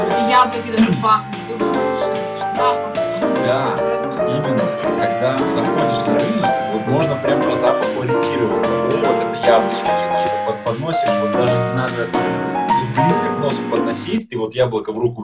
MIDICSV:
0, 0, Header, 1, 5, 480
1, 0, Start_track
1, 0, Tempo, 405680
1, 134, Time_signature, 4, 2, 24, 8
1, 16781, End_track
2, 0, Start_track
2, 0, Title_t, "Grand piano"
2, 0, Program_c, 0, 0
2, 0, Note_on_c, 0, 53, 60
2, 0, Note_on_c, 0, 57, 56
2, 0, Note_on_c, 0, 58, 56
2, 0, Note_on_c, 0, 67, 68
2, 119, Note_off_c, 0, 53, 0
2, 119, Note_off_c, 0, 57, 0
2, 122, Note_on_c, 0, 79, 97
2, 124, Note_off_c, 0, 58, 0
2, 127, Note_off_c, 0, 67, 0
2, 136, Note_on_c, 0, 74, 71
2, 143, Note_on_c, 0, 70, 70
2, 1833, Note_off_c, 0, 79, 0
2, 1840, Note_off_c, 0, 74, 0
2, 1843, Note_off_c, 0, 70, 0
2, 1891, Note_on_c, 0, 50, 63
2, 1900, Note_on_c, 0, 55, 60
2, 1901, Note_on_c, 0, 57, 57
2, 1902, Note_on_c, 0, 65, 68
2, 2040, Note_off_c, 0, 50, 0
2, 2045, Note_off_c, 0, 55, 0
2, 2045, Note_off_c, 0, 57, 0
2, 2046, Note_off_c, 0, 65, 0
2, 2072, Note_on_c, 0, 72, 80
2, 2092, Note_on_c, 0, 67, 64
2, 2101, Note_on_c, 0, 69, 63
2, 2354, Note_off_c, 0, 72, 0
2, 2381, Note_on_c, 0, 74, 72
2, 2386, Note_off_c, 0, 69, 0
2, 2387, Note_off_c, 0, 67, 0
2, 2404, Note_on_c, 0, 69, 54
2, 2405, Note_on_c, 0, 67, 56
2, 2852, Note_on_c, 0, 79, 71
2, 2868, Note_off_c, 0, 74, 0
2, 3023, Note_off_c, 0, 79, 0
2, 3042, Note_on_c, 0, 77, 83
2, 3044, Note_off_c, 0, 69, 0
2, 3059, Note_on_c, 0, 74, 63
2, 3061, Note_on_c, 0, 69, 61
2, 3299, Note_off_c, 0, 67, 0
2, 3513, Note_on_c, 0, 76, 81
2, 3523, Note_off_c, 0, 77, 0
2, 3795, Note_off_c, 0, 76, 0
2, 3803, Note_on_c, 0, 48, 74
2, 3810, Note_off_c, 0, 74, 0
2, 3812, Note_on_c, 0, 55, 68
2, 3813, Note_on_c, 0, 58, 73
2, 3815, Note_on_c, 0, 63, 84
2, 3828, Note_on_c, 0, 74, 74
2, 3953, Note_off_c, 0, 69, 0
2, 3957, Note_off_c, 0, 48, 0
2, 3962, Note_off_c, 0, 55, 0
2, 3962, Note_off_c, 0, 58, 0
2, 3964, Note_off_c, 0, 63, 0
2, 3975, Note_on_c, 0, 72, 81
2, 3976, Note_off_c, 0, 74, 0
2, 4001, Note_on_c, 0, 63, 56
2, 4003, Note_on_c, 0, 67, 61
2, 4297, Note_off_c, 0, 72, 0
2, 4316, Note_on_c, 0, 70, 67
2, 4461, Note_off_c, 0, 70, 0
2, 4477, Note_on_c, 0, 74, 79
2, 4487, Note_off_c, 0, 67, 0
2, 4498, Note_on_c, 0, 70, 57
2, 4505, Note_on_c, 0, 67, 55
2, 4903, Note_off_c, 0, 63, 0
2, 4915, Note_off_c, 0, 74, 0
2, 4926, Note_off_c, 0, 70, 0
2, 4930, Note_off_c, 0, 67, 0
2, 4958, Note_on_c, 0, 75, 77
2, 4983, Note_on_c, 0, 66, 53
2, 4990, Note_on_c, 0, 69, 50
2, 5263, Note_on_c, 0, 72, 70
2, 5431, Note_off_c, 0, 72, 0
2, 5434, Note_on_c, 0, 74, 73
2, 5694, Note_off_c, 0, 75, 0
2, 5717, Note_off_c, 0, 74, 0
2, 5734, Note_on_c, 0, 75, 68
2, 5740, Note_on_c, 0, 50, 58
2, 5742, Note_on_c, 0, 55, 54
2, 5744, Note_on_c, 0, 58, 55
2, 5752, Note_on_c, 0, 65, 63
2, 5793, Note_off_c, 0, 75, 0
2, 5875, Note_off_c, 0, 66, 0
2, 5878, Note_off_c, 0, 69, 0
2, 5888, Note_off_c, 0, 50, 0
2, 5888, Note_off_c, 0, 55, 0
2, 5890, Note_off_c, 0, 58, 0
2, 5893, Note_off_c, 0, 65, 0
2, 5901, Note_on_c, 0, 77, 86
2, 5944, Note_on_c, 0, 74, 61
2, 6381, Note_on_c, 0, 49, 72
2, 6389, Note_on_c, 0, 54, 62
2, 6394, Note_on_c, 0, 57, 64
2, 6399, Note_on_c, 0, 64, 77
2, 6661, Note_off_c, 0, 49, 0
2, 6665, Note_off_c, 0, 54, 0
2, 6668, Note_off_c, 0, 57, 0
2, 6670, Note_off_c, 0, 64, 0
2, 6670, Note_on_c, 0, 79, 79
2, 6690, Note_on_c, 0, 50, 57
2, 6692, Note_on_c, 0, 55, 63
2, 6694, Note_on_c, 0, 58, 59
2, 6704, Note_on_c, 0, 65, 67
2, 6716, Note_off_c, 0, 77, 0
2, 6729, Note_off_c, 0, 79, 0
2, 6823, Note_on_c, 0, 77, 81
2, 6836, Note_off_c, 0, 74, 0
2, 6867, Note_on_c, 0, 74, 58
2, 7109, Note_off_c, 0, 50, 0
2, 7110, Note_off_c, 0, 55, 0
2, 7111, Note_off_c, 0, 58, 0
2, 7116, Note_off_c, 0, 65, 0
2, 7176, Note_on_c, 0, 50, 67
2, 7181, Note_on_c, 0, 55, 64
2, 7185, Note_on_c, 0, 58, 67
2, 7186, Note_on_c, 0, 62, 77
2, 7273, Note_off_c, 0, 74, 0
2, 7287, Note_off_c, 0, 77, 0
2, 7291, Note_on_c, 0, 74, 80
2, 7326, Note_off_c, 0, 50, 0
2, 7329, Note_off_c, 0, 55, 0
2, 7331, Note_off_c, 0, 58, 0
2, 7331, Note_off_c, 0, 62, 0
2, 7614, Note_on_c, 0, 79, 107
2, 7638, Note_off_c, 0, 74, 0
2, 7669, Note_on_c, 0, 76, 64
2, 7672, Note_on_c, 0, 72, 58
2, 8125, Note_on_c, 0, 57, 54
2, 8126, Note_on_c, 0, 52, 53
2, 8131, Note_on_c, 0, 60, 54
2, 8132, Note_on_c, 0, 67, 64
2, 8256, Note_off_c, 0, 76, 0
2, 8273, Note_on_c, 0, 76, 86
2, 8281, Note_off_c, 0, 52, 0
2, 8281, Note_off_c, 0, 57, 0
2, 8284, Note_off_c, 0, 60, 0
2, 8284, Note_off_c, 0, 67, 0
2, 8302, Note_off_c, 0, 79, 0
2, 8575, Note_on_c, 0, 74, 72
2, 8576, Note_off_c, 0, 72, 0
2, 8598, Note_off_c, 0, 74, 0
2, 8606, Note_on_c, 0, 51, 68
2, 8609, Note_off_c, 0, 76, 0
2, 8611, Note_on_c, 0, 60, 59
2, 8616, Note_on_c, 0, 74, 56
2, 8618, Note_on_c, 0, 66, 70
2, 8762, Note_on_c, 0, 72, 82
2, 8799, Note_off_c, 0, 66, 0
2, 8817, Note_on_c, 0, 66, 59
2, 8826, Note_on_c, 0, 63, 60
2, 9058, Note_off_c, 0, 74, 0
2, 9076, Note_on_c, 0, 74, 84
2, 9093, Note_off_c, 0, 72, 0
2, 9225, Note_off_c, 0, 51, 0
2, 9227, Note_off_c, 0, 60, 0
2, 9241, Note_off_c, 0, 74, 0
2, 9253, Note_on_c, 0, 72, 80
2, 9324, Note_off_c, 0, 72, 0
2, 9567, Note_on_c, 0, 70, 90
2, 9632, Note_on_c, 0, 65, 62
2, 9633, Note_on_c, 0, 62, 62
2, 9712, Note_off_c, 0, 66, 0
2, 9717, Note_off_c, 0, 63, 0
2, 10017, Note_off_c, 0, 70, 0
2, 10047, Note_off_c, 0, 65, 0
2, 10057, Note_on_c, 0, 55, 64
2, 10058, Note_on_c, 0, 58, 57
2, 10065, Note_on_c, 0, 65, 57
2, 10065, Note_on_c, 0, 69, 70
2, 10207, Note_off_c, 0, 55, 0
2, 10207, Note_off_c, 0, 58, 0
2, 10211, Note_off_c, 0, 65, 0
2, 10211, Note_off_c, 0, 69, 0
2, 10215, Note_on_c, 0, 74, 86
2, 10262, Note_on_c, 0, 65, 61
2, 10273, Note_on_c, 0, 70, 65
2, 10516, Note_off_c, 0, 62, 0
2, 10664, Note_off_c, 0, 74, 0
2, 10688, Note_on_c, 0, 77, 98
2, 10689, Note_off_c, 0, 65, 0
2, 10697, Note_on_c, 0, 55, 59
2, 10706, Note_on_c, 0, 58, 54
2, 10707, Note_on_c, 0, 65, 53
2, 10710, Note_on_c, 0, 69, 67
2, 10717, Note_off_c, 0, 70, 0
2, 10735, Note_on_c, 0, 70, 65
2, 10979, Note_off_c, 0, 55, 0
2, 10984, Note_off_c, 0, 58, 0
2, 10985, Note_off_c, 0, 65, 0
2, 10986, Note_off_c, 0, 69, 0
2, 11141, Note_off_c, 0, 77, 0
2, 11159, Note_on_c, 0, 79, 94
2, 11184, Note_off_c, 0, 70, 0
2, 11184, Note_on_c, 0, 58, 57
2, 11187, Note_on_c, 0, 55, 63
2, 11190, Note_on_c, 0, 65, 60
2, 11196, Note_on_c, 0, 67, 74
2, 11200, Note_on_c, 0, 74, 68
2, 11202, Note_on_c, 0, 70, 65
2, 11616, Note_off_c, 0, 79, 0
2, 11638, Note_off_c, 0, 74, 0
2, 11639, Note_off_c, 0, 70, 0
2, 11661, Note_on_c, 0, 80, 104
2, 11663, Note_off_c, 0, 58, 0
2, 11664, Note_off_c, 0, 55, 0
2, 11666, Note_off_c, 0, 65, 0
2, 11669, Note_off_c, 0, 67, 0
2, 11693, Note_on_c, 0, 72, 77
2, 11693, Note_on_c, 0, 75, 74
2, 11939, Note_off_c, 0, 80, 0
2, 11957, Note_on_c, 0, 80, 98
2, 11979, Note_off_c, 0, 75, 0
2, 11983, Note_off_c, 0, 72, 0
2, 11997, Note_on_c, 0, 75, 59
2, 12001, Note_on_c, 0, 72, 64
2, 12411, Note_off_c, 0, 80, 0
2, 12588, Note_off_c, 0, 75, 0
2, 12591, Note_off_c, 0, 72, 0
2, 12928, Note_on_c, 0, 77, 86
2, 13103, Note_off_c, 0, 77, 0
2, 13108, Note_on_c, 0, 74, 87
2, 13403, Note_off_c, 0, 74, 0
2, 13410, Note_on_c, 0, 53, 69
2, 13410, Note_on_c, 0, 61, 62
2, 13416, Note_on_c, 0, 63, 65
2, 13421, Note_on_c, 0, 74, 72
2, 13426, Note_on_c, 0, 66, 74
2, 13480, Note_off_c, 0, 74, 0
2, 13562, Note_off_c, 0, 53, 0
2, 13562, Note_off_c, 0, 61, 0
2, 13565, Note_off_c, 0, 63, 0
2, 13570, Note_off_c, 0, 66, 0
2, 13575, Note_on_c, 0, 75, 89
2, 13593, Note_on_c, 0, 66, 64
2, 13602, Note_on_c, 0, 70, 69
2, 14357, Note_off_c, 0, 66, 0
2, 14358, Note_on_c, 0, 54, 68
2, 14361, Note_on_c, 0, 61, 57
2, 14370, Note_on_c, 0, 63, 58
2, 14370, Note_on_c, 0, 78, 82
2, 14371, Note_off_c, 0, 70, 0
2, 14374, Note_on_c, 0, 66, 73
2, 14389, Note_on_c, 0, 70, 57
2, 14391, Note_off_c, 0, 75, 0
2, 14394, Note_on_c, 0, 73, 57
2, 14815, Note_off_c, 0, 78, 0
2, 14848, Note_on_c, 0, 80, 86
2, 14977, Note_off_c, 0, 54, 0
2, 14978, Note_off_c, 0, 61, 0
2, 14983, Note_off_c, 0, 63, 0
2, 14985, Note_off_c, 0, 66, 0
2, 15004, Note_off_c, 0, 80, 0
2, 15025, Note_on_c, 0, 82, 95
2, 15094, Note_off_c, 0, 82, 0
2, 15289, Note_off_c, 0, 70, 0
2, 15291, Note_off_c, 0, 73, 0
2, 15353, Note_on_c, 0, 82, 94
2, 15362, Note_on_c, 0, 78, 68
2, 15364, Note_on_c, 0, 75, 68
2, 15497, Note_on_c, 0, 54, 59
2, 15507, Note_on_c, 0, 58, 55
2, 15507, Note_on_c, 0, 59, 50
2, 15509, Note_on_c, 0, 68, 66
2, 16222, Note_off_c, 0, 54, 0
2, 16227, Note_off_c, 0, 58, 0
2, 16227, Note_off_c, 0, 59, 0
2, 16228, Note_off_c, 0, 68, 0
2, 16275, Note_on_c, 0, 50, 60
2, 16279, Note_on_c, 0, 59, 62
2, 16290, Note_on_c, 0, 65, 71
2, 16291, Note_on_c, 0, 61, 55
2, 16421, Note_off_c, 0, 78, 0
2, 16422, Note_off_c, 0, 75, 0
2, 16430, Note_off_c, 0, 50, 0
2, 16432, Note_off_c, 0, 59, 0
2, 16438, Note_off_c, 0, 61, 0
2, 16438, Note_off_c, 0, 65, 0
2, 16781, Note_off_c, 0, 82, 0
2, 16781, End_track
3, 0, Start_track
3, 0, Title_t, "Upright bass"
3, 0, Program_c, 1, 32
3, 127, Note_on_c, 1, 43, 81
3, 596, Note_off_c, 1, 43, 0
3, 610, Note_on_c, 1, 31, 79
3, 1077, Note_off_c, 1, 31, 0
3, 1089, Note_on_c, 1, 36, 77
3, 1557, Note_off_c, 1, 36, 0
3, 1571, Note_on_c, 1, 34, 82
3, 2039, Note_off_c, 1, 34, 0
3, 2049, Note_on_c, 1, 29, 80
3, 2518, Note_off_c, 1, 29, 0
3, 2527, Note_on_c, 1, 33, 81
3, 2997, Note_off_c, 1, 33, 0
3, 3013, Note_on_c, 1, 31, 80
3, 3480, Note_off_c, 1, 31, 0
3, 3489, Note_on_c, 1, 34, 80
3, 3782, Note_off_c, 1, 34, 0
3, 3967, Note_on_c, 1, 36, 78
3, 4438, Note_off_c, 1, 36, 0
3, 4455, Note_on_c, 1, 38, 79
3, 4922, Note_off_c, 1, 38, 0
3, 4927, Note_on_c, 1, 41, 80
3, 5094, Note_off_c, 1, 41, 0
3, 5094, Note_on_c, 1, 39, 52
3, 5249, Note_off_c, 1, 39, 0
3, 5256, Note_on_c, 1, 36, 58
3, 5397, Note_off_c, 1, 36, 0
3, 5404, Note_on_c, 1, 45, 77
3, 5878, Note_off_c, 1, 45, 0
3, 5886, Note_on_c, 1, 46, 86
3, 6359, Note_off_c, 1, 46, 0
3, 6365, Note_on_c, 1, 41, 81
3, 6834, Note_off_c, 1, 41, 0
3, 6841, Note_on_c, 1, 38, 76
3, 7317, Note_off_c, 1, 38, 0
3, 7322, Note_on_c, 1, 34, 81
3, 7798, Note_off_c, 1, 34, 0
3, 7808, Note_on_c, 1, 33, 81
3, 8274, Note_off_c, 1, 33, 0
3, 8281, Note_on_c, 1, 31, 85
3, 8757, Note_off_c, 1, 31, 0
3, 8767, Note_on_c, 1, 30, 84
3, 9064, Note_off_c, 1, 30, 0
3, 9248, Note_on_c, 1, 33, 83
3, 9402, Note_off_c, 1, 33, 0
3, 9402, Note_on_c, 1, 30, 54
3, 9560, Note_off_c, 1, 30, 0
3, 9567, Note_on_c, 1, 26, 61
3, 9723, Note_off_c, 1, 26, 0
3, 9730, Note_on_c, 1, 31, 84
3, 10201, Note_off_c, 1, 31, 0
3, 10215, Note_on_c, 1, 29, 90
3, 10684, Note_off_c, 1, 29, 0
3, 10695, Note_on_c, 1, 33, 84
3, 11158, Note_off_c, 1, 33, 0
3, 11165, Note_on_c, 1, 38, 91
3, 11462, Note_off_c, 1, 38, 0
3, 11654, Note_on_c, 1, 41, 88
3, 12123, Note_off_c, 1, 41, 0
3, 12133, Note_on_c, 1, 44, 88
3, 12602, Note_off_c, 1, 44, 0
3, 12611, Note_on_c, 1, 46, 84
3, 12905, Note_off_c, 1, 46, 0
3, 13081, Note_on_c, 1, 44, 87
3, 13555, Note_off_c, 1, 44, 0
3, 13568, Note_on_c, 1, 42, 82
3, 14038, Note_off_c, 1, 42, 0
3, 14048, Note_on_c, 1, 41, 84
3, 14511, Note_off_c, 1, 41, 0
3, 14518, Note_on_c, 1, 39, 82
3, 14679, Note_off_c, 1, 39, 0
3, 14679, Note_on_c, 1, 37, 58
3, 14820, Note_off_c, 1, 37, 0
3, 14827, Note_on_c, 1, 34, 66
3, 14989, Note_off_c, 1, 34, 0
3, 15007, Note_on_c, 1, 37, 90
3, 15476, Note_off_c, 1, 37, 0
3, 15488, Note_on_c, 1, 32, 85
3, 15955, Note_off_c, 1, 32, 0
3, 15971, Note_on_c, 1, 34, 84
3, 16435, Note_off_c, 1, 34, 0
3, 16447, Note_on_c, 1, 32, 78
3, 16781, Note_off_c, 1, 32, 0
3, 16781, End_track
4, 0, Start_track
4, 0, Title_t, "Muted upright bass strokes"
4, 3812, Note_on_c, 9, 29, 36
4, 3931, Note_off_c, 9, 29, 0
4, 9071, Note_on_c, 9, 29, 36
4, 9189, Note_off_c, 9, 29, 0
4, 11484, Note_on_c, 9, 29, 36
4, 11602, Note_off_c, 9, 29, 0
4, 12921, Note_on_c, 9, 29, 38
4, 13040, Note_off_c, 9, 29, 0
4, 16781, End_track
5, 0, Start_track
5, 0, Title_t, "Drums"
5, 132, Note_on_c, 9, 36, 28
5, 136, Note_on_c, 9, 51, 59
5, 251, Note_off_c, 9, 36, 0
5, 255, Note_off_c, 9, 51, 0
5, 613, Note_on_c, 9, 36, 21
5, 621, Note_on_c, 9, 44, 50
5, 621, Note_on_c, 9, 51, 56
5, 731, Note_off_c, 9, 36, 0
5, 739, Note_off_c, 9, 44, 0
5, 739, Note_off_c, 9, 51, 0
5, 925, Note_on_c, 9, 51, 43
5, 1043, Note_off_c, 9, 51, 0
5, 1091, Note_on_c, 9, 36, 17
5, 1094, Note_on_c, 9, 51, 54
5, 1209, Note_off_c, 9, 36, 0
5, 1213, Note_off_c, 9, 51, 0
5, 1571, Note_on_c, 9, 36, 17
5, 1571, Note_on_c, 9, 44, 59
5, 1571, Note_on_c, 9, 51, 61
5, 1689, Note_off_c, 9, 36, 0
5, 1689, Note_off_c, 9, 44, 0
5, 1689, Note_off_c, 9, 51, 0
5, 1885, Note_on_c, 9, 51, 41
5, 2004, Note_off_c, 9, 51, 0
5, 2051, Note_on_c, 9, 51, 59
5, 2052, Note_on_c, 9, 36, 20
5, 2170, Note_off_c, 9, 36, 0
5, 2170, Note_off_c, 9, 51, 0
5, 2536, Note_on_c, 9, 36, 20
5, 2541, Note_on_c, 9, 44, 46
5, 2541, Note_on_c, 9, 51, 56
5, 2655, Note_off_c, 9, 36, 0
5, 2660, Note_off_c, 9, 44, 0
5, 2660, Note_off_c, 9, 51, 0
5, 3015, Note_on_c, 9, 36, 23
5, 3019, Note_on_c, 9, 51, 49
5, 3133, Note_off_c, 9, 36, 0
5, 3137, Note_off_c, 9, 51, 0
5, 3487, Note_on_c, 9, 44, 60
5, 3487, Note_on_c, 9, 51, 60
5, 3493, Note_on_c, 9, 36, 22
5, 3605, Note_off_c, 9, 44, 0
5, 3605, Note_off_c, 9, 51, 0
5, 3611, Note_off_c, 9, 36, 0
5, 3804, Note_on_c, 9, 51, 42
5, 3922, Note_off_c, 9, 51, 0
5, 3968, Note_on_c, 9, 51, 63
5, 3973, Note_on_c, 9, 36, 23
5, 4087, Note_off_c, 9, 51, 0
5, 4091, Note_off_c, 9, 36, 0
5, 4450, Note_on_c, 9, 44, 42
5, 4451, Note_on_c, 9, 47, 40
5, 4568, Note_off_c, 9, 44, 0
5, 4569, Note_off_c, 9, 47, 0
5, 4773, Note_on_c, 9, 47, 62
5, 4891, Note_off_c, 9, 47, 0
5, 4928, Note_on_c, 9, 47, 57
5, 5046, Note_off_c, 9, 47, 0
5, 5252, Note_on_c, 9, 47, 67
5, 5370, Note_off_c, 9, 47, 0
5, 5408, Note_on_c, 9, 44, 55
5, 5410, Note_on_c, 9, 38, 49
5, 5527, Note_off_c, 9, 44, 0
5, 5528, Note_off_c, 9, 38, 0
5, 5723, Note_on_c, 9, 36, 68
5, 5723, Note_on_c, 9, 49, 66
5, 5841, Note_off_c, 9, 36, 0
5, 5841, Note_off_c, 9, 49, 0
5, 5889, Note_on_c, 9, 36, 20
5, 6008, Note_off_c, 9, 36, 0
5, 6358, Note_on_c, 9, 44, 57
5, 6358, Note_on_c, 9, 51, 61
5, 6367, Note_on_c, 9, 36, 20
5, 6476, Note_off_c, 9, 44, 0
5, 6476, Note_off_c, 9, 51, 0
5, 6485, Note_off_c, 9, 36, 0
5, 6681, Note_on_c, 9, 51, 44
5, 6799, Note_off_c, 9, 51, 0
5, 6838, Note_on_c, 9, 51, 60
5, 6845, Note_on_c, 9, 36, 19
5, 6957, Note_off_c, 9, 51, 0
5, 6964, Note_off_c, 9, 36, 0
5, 7158, Note_on_c, 9, 51, 40
5, 7276, Note_off_c, 9, 51, 0
5, 7324, Note_on_c, 9, 44, 51
5, 7324, Note_on_c, 9, 51, 65
5, 7327, Note_on_c, 9, 36, 18
5, 7442, Note_off_c, 9, 44, 0
5, 7442, Note_off_c, 9, 51, 0
5, 7445, Note_off_c, 9, 36, 0
5, 7632, Note_on_c, 9, 51, 66
5, 7636, Note_on_c, 9, 36, 76
5, 7751, Note_off_c, 9, 51, 0
5, 7755, Note_off_c, 9, 36, 0
5, 8288, Note_on_c, 9, 36, 20
5, 8293, Note_on_c, 9, 44, 50
5, 8293, Note_on_c, 9, 51, 55
5, 8407, Note_off_c, 9, 36, 0
5, 8412, Note_off_c, 9, 44, 0
5, 8412, Note_off_c, 9, 51, 0
5, 8609, Note_on_c, 9, 51, 44
5, 8727, Note_off_c, 9, 51, 0
5, 8772, Note_on_c, 9, 36, 17
5, 8778, Note_on_c, 9, 51, 57
5, 8891, Note_off_c, 9, 36, 0
5, 8896, Note_off_c, 9, 51, 0
5, 9253, Note_on_c, 9, 36, 19
5, 9260, Note_on_c, 9, 44, 50
5, 9260, Note_on_c, 9, 51, 65
5, 9372, Note_off_c, 9, 36, 0
5, 9378, Note_off_c, 9, 44, 0
5, 9378, Note_off_c, 9, 51, 0
5, 9733, Note_on_c, 9, 51, 65
5, 9736, Note_on_c, 9, 36, 23
5, 9851, Note_off_c, 9, 51, 0
5, 9855, Note_off_c, 9, 36, 0
5, 10216, Note_on_c, 9, 44, 57
5, 10216, Note_on_c, 9, 51, 63
5, 10217, Note_on_c, 9, 36, 21
5, 10335, Note_off_c, 9, 36, 0
5, 10335, Note_off_c, 9, 44, 0
5, 10335, Note_off_c, 9, 51, 0
5, 10535, Note_on_c, 9, 51, 47
5, 10536, Note_on_c, 9, 38, 36
5, 10653, Note_off_c, 9, 51, 0
5, 10654, Note_off_c, 9, 38, 0
5, 10697, Note_on_c, 9, 36, 21
5, 10697, Note_on_c, 9, 51, 57
5, 10815, Note_off_c, 9, 36, 0
5, 10815, Note_off_c, 9, 51, 0
5, 11172, Note_on_c, 9, 44, 58
5, 11172, Note_on_c, 9, 51, 65
5, 11176, Note_on_c, 9, 36, 23
5, 11290, Note_off_c, 9, 44, 0
5, 11290, Note_off_c, 9, 51, 0
5, 11294, Note_off_c, 9, 36, 0
5, 11339, Note_on_c, 9, 38, 26
5, 11458, Note_off_c, 9, 38, 0
5, 11488, Note_on_c, 9, 51, 46
5, 11499, Note_on_c, 9, 38, 44
5, 11606, Note_off_c, 9, 51, 0
5, 11618, Note_off_c, 9, 38, 0
5, 11658, Note_on_c, 9, 36, 23
5, 11659, Note_on_c, 9, 51, 67
5, 11776, Note_off_c, 9, 36, 0
5, 11777, Note_off_c, 9, 51, 0
5, 12137, Note_on_c, 9, 36, 20
5, 12140, Note_on_c, 9, 44, 50
5, 12140, Note_on_c, 9, 51, 60
5, 12255, Note_off_c, 9, 36, 0
5, 12258, Note_off_c, 9, 44, 0
5, 12258, Note_off_c, 9, 51, 0
5, 12615, Note_on_c, 9, 36, 21
5, 12617, Note_on_c, 9, 51, 52
5, 12734, Note_off_c, 9, 36, 0
5, 12735, Note_off_c, 9, 51, 0
5, 13086, Note_on_c, 9, 44, 61
5, 13086, Note_on_c, 9, 51, 63
5, 13091, Note_on_c, 9, 36, 22
5, 13204, Note_off_c, 9, 44, 0
5, 13204, Note_off_c, 9, 51, 0
5, 13209, Note_off_c, 9, 36, 0
5, 13399, Note_on_c, 9, 51, 42
5, 13517, Note_off_c, 9, 51, 0
5, 13569, Note_on_c, 9, 36, 26
5, 13570, Note_on_c, 9, 51, 63
5, 13687, Note_off_c, 9, 36, 0
5, 13688, Note_off_c, 9, 51, 0
5, 14049, Note_on_c, 9, 44, 53
5, 14049, Note_on_c, 9, 51, 61
5, 14050, Note_on_c, 9, 36, 18
5, 14168, Note_off_c, 9, 36, 0
5, 14168, Note_off_c, 9, 44, 0
5, 14168, Note_off_c, 9, 51, 0
5, 14357, Note_on_c, 9, 51, 65
5, 14358, Note_on_c, 9, 38, 81
5, 14475, Note_off_c, 9, 51, 0
5, 14477, Note_off_c, 9, 38, 0
5, 15008, Note_on_c, 9, 44, 64
5, 15008, Note_on_c, 9, 51, 68
5, 15011, Note_on_c, 9, 36, 23
5, 15127, Note_off_c, 9, 44, 0
5, 15127, Note_off_c, 9, 51, 0
5, 15129, Note_off_c, 9, 36, 0
5, 15324, Note_on_c, 9, 51, 45
5, 15442, Note_off_c, 9, 51, 0
5, 15489, Note_on_c, 9, 51, 65
5, 15492, Note_on_c, 9, 36, 19
5, 15607, Note_off_c, 9, 51, 0
5, 15610, Note_off_c, 9, 36, 0
5, 15969, Note_on_c, 9, 44, 53
5, 15969, Note_on_c, 9, 51, 64
5, 15971, Note_on_c, 9, 36, 22
5, 16087, Note_off_c, 9, 44, 0
5, 16087, Note_off_c, 9, 51, 0
5, 16090, Note_off_c, 9, 36, 0
5, 16278, Note_on_c, 9, 51, 49
5, 16396, Note_off_c, 9, 51, 0
5, 16443, Note_on_c, 9, 51, 57
5, 16447, Note_on_c, 9, 36, 24
5, 16561, Note_off_c, 9, 51, 0
5, 16565, Note_off_c, 9, 36, 0
5, 16781, End_track
0, 0, End_of_file